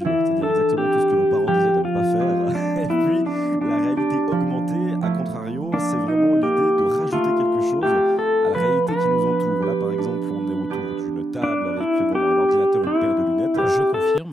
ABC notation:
X:1
M:4/4
L:1/8
Q:1/4=84
K:C
V:1 name="Pedal steel guitar"
E A G2 G F2 D | E D D D3 z2 | D _E G2 F2 G A | B B6 z |
D E G2 E2 G A |]
V:2 name="Harp"
E, D C G F,2 [_A,CG]2 | B, D B, G F,2 [F,A,E]2 | _B, _E B, G A,2 [A,CF]2 | F, D B, G D2 [B,DG]2 |
B, D B, G C2 [CEB]2 |]